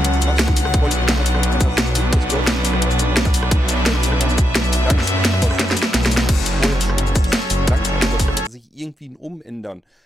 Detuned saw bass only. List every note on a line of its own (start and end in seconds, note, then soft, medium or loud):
0.00 0.20 C#2 loud
0.22 0.73 C#2 loud
0.74 2.11 B1 loud
2.13 3.50 B1 loud
3.51 4.89 B1 loud
4.90 5.75 F#2 loud
5.94 6.27 B1 loud
6.29 6.79 F#1 loud
6.81 7.31 F#1 loud
7.50 8.36 F#1 loud